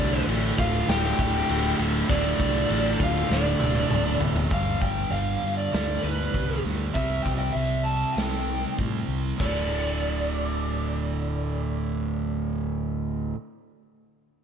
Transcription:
Already playing: C2 D2 A2 D3 D4 D5
0.27 A1, ride
0.58 D1 F4 F5, kick, ride
0.88 D1 D2 A2 D3 G4 G5, snare, ride
1.18 D1 D2 A2 D3 G4 G5, kick, ride
1.48 D1 D2 A2 D3, ride
1.79 D1, snare, ride
2.09 D1 D2 A2 D3 D4 D5, kick, ride
2.40 C2, kick, ride
2.70 A1, ride
3.00 D1 F4 F5, kick, ride
3.28 D1 D2 A2 D3, snare
3.33 D4 D5
3.59 D1 D2 A2 D3, high tom
3.75 high tom
3.90 D1 D2 A2 D3, mid tom
4.20 D1, floor tom
4.36 floor tom
4.50 G1 G2 D3 F5, kick, open hi-hat
4.55 G3
4.81 G1 G5, kick, open hi-hat
5.11 G1 F5, open hi-hat
5.43 G2, open hi-hat
5.57 D5
5.72 D2 G2 D3 G3 D5, snare, open hi-hat
6.03 D2 B4, open hi-hat
6.34 C2, kick, open hi-hat
6.64 D2, snare, open hi-hat
6.94 C2 C3 G3 C4 E5, kick, open hi-hat
7.22 C2 G5, kick, open hi-hat
7.39 G5
7.52 C2 E5
7.56 open hi-hat
7.84 A5, open hi-hat
8.13 C2 G5
8.17 C3 G3 C4, snare, open hi-hat
8.48 open hi-hat
8.78 A2, kick, open hi-hat
9.08 C2, open hi-hat
9.39 D1 D2 A2 D5, kick, crash
9.43 D3

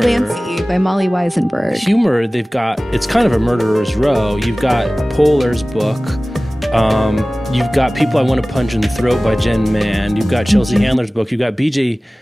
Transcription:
Already playing: A#2 A#3 C4 C#4 G#4 A#4
0.02 kick, clap, high bongo, shaker
0.17 cross-stick, shaker
0.30 F3 C4 D#4 G4 G#4 A#4, shaker
0.45 low bongo
0.57 G#4, kick, snare
1.00 G4
2.77 G1 F3 G3 A#3 D4 F4 G4 A4 A#4, kick, shaker
2.93 shaker
3.05 open hi-hat, shaker
3.20 cross-stick, shaker
3.33 kick, shaker
3.48 shaker
3.60 G2 A#4, cross-stick, open hi-hat, shaker
3.75 C5, shaker
3.88 kick, shaker
4.03 cross-stick, shaker
4.15 G1 A#4, mid tom, open hi-hat, shaker
4.30 shaker
4.43 A#1, kick, clap, shaker
4.58 cross-stick, shaker
4.70 A#1 G3 D4 F4 A4 C5 D5, open hi-hat, shaker
4.85 G1 D#5
4.97 C2 C3 D#3 A#3 C4 D#4 A#4 D#5, kick, shaker
5.13 shaker
5.26 open hi-hat, shaker
5.40 snare, shaker
5.53 kick, shaker
5.68 shaker
5.80 C3, open hi-hat, shaker
5.96 shaker
6.08 kick, shaker
6.23 shaker
6.35 C2, cross-stick, mid tom, open hi-hat, shaker
6.51 shaker
6.62 D5, kick, clap, shaker
6.78 A#1, shaker
6.90 C2 C3 C4 D#4 A#4 C5, cross-stick, snare, open hi-hat, shaker
7.17 A#1 A#2 C#3 G#3 A#3 C4 C#4 G#4 C#5, kick, shaker
7.25 C#4
7.33 shaker
7.46 open hi-hat, shaker
7.60 F5, cross-stick, shaker
7.73 kick, shaker
7.88 shaker
8.00 A#2 F5, cross-stick, open hi-hat, shaker
8.16 shaker
8.28 kick, shaker
8.44 cross-stick, shaker
8.56 A#1, mid tom, open hi-hat, shaker
8.71 shaker
8.83 C2, kick, clap, shaker
8.98 cross-stick, shaker
9.10 F1 F3 C4 D#4 G4 G#4 D#5 G5, open hi-hat, shaker
9.26 F1 C5
9.38 F1, kick, shaker
9.53 shaker
9.66 open hi-hat, shaker
9.81 cross-stick, snare, shaker
9.93 kick, shaker
10.09 shaker
10.21 F2, open hi-hat, shaker
10.36 shaker
10.48 kick, shaker
10.64 shaker
10.76 G1, cross-stick, mid tom, open hi-hat, shaker
10.91 shaker

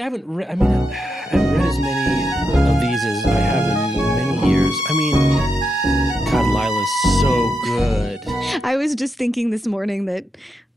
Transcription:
0.60 B1 B2 D#3 B3 C#4 F#4 F#5
1.32 F#1 F#2 D#3 B3 C#4 F#4 D#5
1.57 B1 B2 D#3 B3 C#4 F#4 C#5 A#5
1.83 G#5
2.05 F#1 F#2 D#3 B3 C#4 F#4
2.32 A#1 F#5
2.41 B1
2.47 C2
2.53 C#2 C#3 F3 G#3 C#4 G#4 F5 G#5
2.92 G#5
3.24 G#1 G#2 F3 G#3 C#4 G#4 F5
3.47 C#2 C#3 F3 G#3 C#4 G#4
3.75 D#5
3.94 G#1 G#2 F3 G#3 C#4 G#4
3.98 C#5
4.24 D#2
4.30 E2
4.36 F2
4.41 F#1 F#2 D#3 F#3 A#3 C#4 F#4 C#6
5.12 C#2 C#3 D#3 A#3 C#4 F#4 D#5
5.36 F#1 F#2 D#3 F#3 A#3 C#4 F#4 C#5 A#5
5.55 A#5
5.61 G#5
5.84 C#2 C#3 D#3 A#3 C#4 F#4
6.10 F#5
6.14 G#1
6.20 A1
6.26 A#1 C#6
6.31 B1 B2 D#3 A#3 B3 F#4 B5
7.04 F#1 F#2 D#3 A#3 B3 F#4
7.29 B1 B2 D#3 A#3 B3 F#4
7.77 F#1 F#2 E3 F#3 A#3 C#4 F#4 F#5
8.26 B1 B3 D#4 A#4 F#5 B5

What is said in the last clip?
I haven't. Re- I mean, I haven't read as many of these as I have in many years. I mean, God, Lila's so good. I was just thinking this morning that